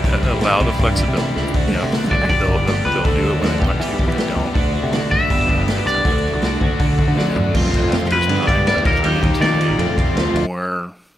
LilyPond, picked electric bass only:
\new Staff \with { instrumentName = "Picked electric bass" } { \clef bass \time 4/4 \key d \mixolydian \tempo 4 = 160 c,8. a,,8. c16 r16 g,8. c8. cis,8 | d,8. c8 r16 a,,16 r16 g,,8. g,,8. cis,8 | d,8. ees,8. e,16 r16 e8. e8 r16 cis,16 r16 | d,8. c8 r16 a,,16 r16 g,,8. g,,8. c,8 |
d,8. c,8. d,16 r16 d8. d8 r16 e,16 r16 | f,8 r16 f,8 f,8. g,16 r16 g,8. e,16 ees,8~ | ees,8 ees,16 r16 ees8. bes,,16 f,16 f,8. d,16 r16 d,8 | }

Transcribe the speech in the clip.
allow the flexibility. Yep. I mean, they'll, they'll, they'll do it when they want to. When they don't, you just have to accept it. And then, and then after some time, that'll turn into a more